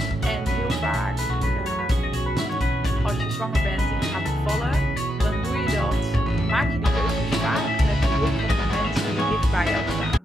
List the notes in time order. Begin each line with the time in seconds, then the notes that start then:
Already playing: E3 C#4 G#4 E5
0.00 A2
0.11 kick
0.22 B1 B2 A3 C#4 F#4 F#5, kick, closed hi-hat
0.46 F#2 C#4 B4, kick, snare, closed hi-hat
0.69 D#2 E3 G#4 D#5, snare, closed hi-hat
0.82 E5
0.93 B1 A3 A4, closed hi-hat
1.17 B4, closed hi-hat
1.29 B1 F#4
1.41 F#2 B4, kick, closed hi-hat
1.66 C#5, closed hi-hat
1.79 B4
1.89 B1 B2 C#4 F#4 G#4, kick, closed hi-hat
2.03 D#5
2.12 B1 F#4 C#5, closed hi-hat
2.26 B4
2.35 G#2 E3 F#4 E5, snare, closed hi-hat
2.49 C#5
2.61 B1 C#4 B4, kick, closed hi-hat
2.83 G#2 C#5, kick, closed hi-hat
2.96 B1 B4
3.07 A2 G#4, closed hi-hat
3.20 D#5
3.31 B2, closed hi-hat
3.53 C#2 C#3 B3 D#4 G#4 E5, kick, closed hi-hat
3.78 G#1 D#4 B4, kick, closed hi-hat
4.00 F#2 E3 G#4 D#5, snare, closed hi-hat
4.12 E5
4.25 C#2 B3 A4, closed hi-hat
4.48 D#3 B4, closed hi-hat
4.61 C#2 G#4
4.72 C#3 B4, kick, closed hi-hat
4.96 B2 C#5, closed hi-hat
5.08 B4
5.19 A1 A2 C#4 F#4 G#4 B4, kick, closed hi-hat
5.32 D#5
5.43 E2 F#4 C#5, closed hi-hat
5.55 B4
5.66 C#2 E3 G#4 E5, snare, closed hi-hat
5.79 C#5
5.90 A1 C#4 B4, kick, closed hi-hat
6.14 C#5, kick, high tom
6.26 A1 B4
6.37 E3 A4, mid tom
6.49 E5, mid tom
6.62 floor tom
6.84 A1 A2 E3 A3 C#4 E4 G#4, kick, ride
6.96 C#5
7.07 C#4 A4, ride
7.20 G#1
7.32 E3 A3 C#4 E4 C#5, snare, ride
7.44 G#4
7.55 A2 G#4 A4, snare, ride
7.67 E5
7.79 C#2 E4 A4, kick, ride
7.91 B4
8.03 E3 A3 C#4 E4 C#5, kick, snare, ride
8.14 C#2
8.26 E3 A4, ride
8.38 A1 B4
8.49 G#1 G#2 E3 G#3 B3 E4 G#4 D#5, kick, ride
8.72 G#1 B3 C#5, ride
8.84 E5
8.96 G#2 E3 G#3 B3 E4, snare, ride
9.09 D#5
9.19 G#4 C#5, ride
9.31 G#1
9.43 B4, kick, ride
9.54 G#2
9.65 E3 G#3 B3 E4 E5, snare, ride
9.88 G#1 E3 C#5, snare, ride
10.01 D#5
10.12 A1 A2 E3 A3 C#4 E4 G#4, kick, ride